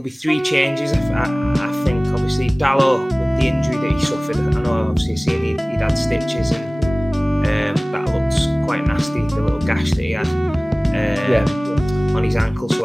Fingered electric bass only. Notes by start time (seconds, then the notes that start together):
0.94 A1
1.43 B1
1.87 G1
3.11 C2
3.41 D2
3.90 E2
4.34 D2
4.65 E2
5.27 E2
5.76 G1
5.90 A1
6.38 B1
6.83 G1
8.07 C2
8.37 D2
8.86 E2
9.00 muted fingered electric bass stroke
9.17 A1
9.61 E2
10.23 E2
10.72 G1
10.85 A1
11.34 B1
11.78 G1